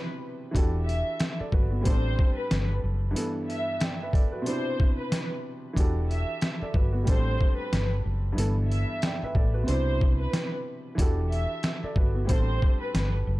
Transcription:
Already playing: B2 C3 D4 E4
0.51 E1 E3 D4 F#4, kick
0.56 G4 A4, closed hi-hat
0.86 E5, closed hi-hat
1.20 snare, closed hi-hat
1.40 A4 D5, muted fingered electric bass stroke
1.52 G1 F#4 B4, kick
1.71 B3 F#4
1.81 A2 G3 B3 C5
1.85 A1 D4 A4, kick, closed hi-hat
1.91 C4
2.19 kick
2.37 B4
2.51 G1, snare, closed hi-hat
2.84 F#1
3.11 G2 E3
3.15 B3 A4, closed hi-hat
3.50 E5, closed hi-hat
3.80 D5 G5, snare, closed hi-hat
4.02 B4 E5
4.13 A4 D5, kick, closed hi-hat
4.32 F#4 B4
4.42 B2 C3 C5
4.46 D4 E4, closed hi-hat
4.80 kick
4.99 B4
5.12 snare, closed hi-hat
5.73 E1 E3 D4 F#4, kick
5.77 G4 A4, closed hi-hat
6.10 E5, closed hi-hat
6.41 snare, closed hi-hat
6.62 A4 D5, muted fingered electric bass stroke
6.74 G1 F#4 B4, kick
6.93 B3 F#4
7.03 A2 G3 B3
7.07 A1 D4 A4 C5, kick, closed hi-hat
7.13 C4
7.41 kick
7.58 B4
7.73 G1, snare, closed hi-hat
8.05 F#1
8.32 G2 E3
8.37 G1 B3 A4, closed hi-hat
8.68 E5, closed hi-hat
9.02 D5 G5, snare, closed hi-hat
9.23 B4 E5, muted fingered electric bass stroke
9.35 A1 A4 D5, kick
9.54 F#4 B4
9.63 B2 C3
9.68 C2 D4 E4 C5, closed hi-hat
10.01 kick
10.20 B4
10.33 snare, closed hi-hat
10.95 E1 E3 D4 F#4, kick, closed hi-hat
11.00 G4 A4
11.30 E5, closed hi-hat
11.63 snare, closed hi-hat
11.83 A4 D5, muted fingered electric bass stroke
11.96 G1 F#4 B4, kick
12.15 B3 F#4
12.25 A2 G3 B3 C5
12.29 A1 D4 A4, kick, closed hi-hat
12.35 C4
12.62 kick
12.81 B4
12.94 G1, snare, closed hi-hat
13.27 F#1

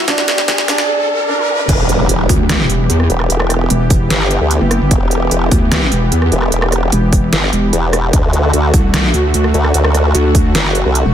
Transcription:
Already playing: D2 B2 F#3, riser
0.08 D4, kick, snare, closed hi-hat
0.18 snare
0.28 snare, closed hi-hat
0.38 snare
0.48 kick, snare, closed hi-hat
0.58 snare
0.68 D4, snare, open hi-hat
0.78 snare
1.29 D4
1.39 high tom
1.49 mid tom
1.59 mid tom
1.69 E1 E3 B3 G4, kick, closed hi-hat, crash, impact
1.89 closed hi-hat
2.09 E1, closed hi-hat
2.29 D2, kick, open hi-hat
2.49 snare, closed hi-hat
2.70 E1, closed hi-hat
2.90 E2, closed hi-hat
3.00 cross-stick
3.10 E1, closed hi-hat
3.20 cross-stick
3.30 E1, closed hi-hat
3.40 cross-stick
3.50 cross-stick, closed hi-hat
3.70 E1, closed hi-hat
3.90 kick, open hi-hat
4.10 G1, snare, closed hi-hat
4.31 closed hi-hat
4.41 D2
4.51 closed hi-hat
4.61 F#1
4.71 cross-stick, closed hi-hat
4.81 G1
4.91 E1, kick, closed hi-hat
5.11 closed hi-hat
5.31 E1, closed hi-hat
5.51 D2, kick, open hi-hat
5.72 snare, closed hi-hat
5.92 E1, closed hi-hat
6.12 E2, closed hi-hat
6.22 cross-stick
6.32 E1, closed hi-hat
6.42 cross-stick
6.52 E1, closed hi-hat
6.62 cross-stick
6.72 cross-stick, closed hi-hat
6.92 E1, closed hi-hat
7.13 kick, open hi-hat
7.33 G1, snare, closed hi-hat
7.53 E1, closed hi-hat
7.73 E1, closed hi-hat
7.93 cross-stick, closed hi-hat
8.13 D2 D3 A3 F#4, kick, closed hi-hat
8.33 closed hi-hat
8.53 D2, closed hi-hat
8.74 C2, kick, open hi-hat
8.94 snare, closed hi-hat
9.14 D2, closed hi-hat
9.34 D2, closed hi-hat
9.44 cross-stick
9.54 D2, closed hi-hat
9.64 cross-stick
9.74 D2, closed hi-hat
9.84 cross-stick
9.94 cross-stick, closed hi-hat
10.15 D2, closed hi-hat
10.35 kick, open hi-hat
10.55 F#1, snare, closed hi-hat
10.75 closed hi-hat
10.85 C2
10.95 closed hi-hat
11.05 E1

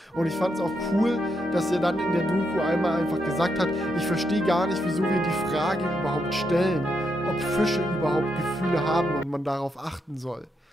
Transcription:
0.14 D#2 A#2 G3 D#4 A#4
0.75 A#2 G3 D#4 A#4
0.98 G4
1.18 G4
1.36 A#2 G3 D#4 G4
1.97 A#2 G3 D#4 A#4
2.18 A#4
2.38 A#4
2.57 A#2 G3 D#4 G4
3.19 A#2 G3 D#4 G4
3.40 A#4
3.61 A#4
3.80 A#2 G3 D#4 G4
4.41 A#2 C5
4.62 A#4
4.82 D#5
5.01 C#2 C#3 F3 G#3 F4 G#4
5.61 C#3 F3 G#3 F4 G#4
5.83 F4
6.05 F4
6.22 C#3 F3 G#3 F4
6.83 C#3 F3 G#3 F4 G#4
7.04 G#4
7.23 G#4
7.42 C#3 F3 G#3 F4
8.03 C#3 F3 G#3 F4
8.24 G#4
8.43 G#4
8.62 C#3 F3 G#3 F4

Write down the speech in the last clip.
Und ich fand es auch cool, dass er dann in der Doku einmal einfach gesagt hat, ich verstehe gar nicht, wieso wir die Frage überhaupt stellen, ob Fische überhaupt Gefühle haben und man darauf achten soll.